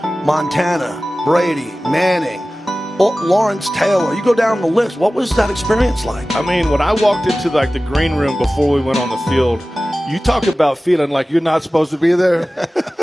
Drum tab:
CC |----------------|----------------|x---------------|----------------|
HH |----------------|----------------|-xx-x-x-x-x-xxx-|x-x-x-x-x-x-xxx-|
SD |----------------|----------------|------o---o-o---|------o--------o|
BD |----------------|----------------|o--o----o-------|o--o----------o-|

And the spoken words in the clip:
Montana, Brady, Manning, Lawrence Taylor. You go down the list. What was that experience like? I mean, when I walked into like the green room before we went on the field, you talk about feeling like you're not supposed to be there.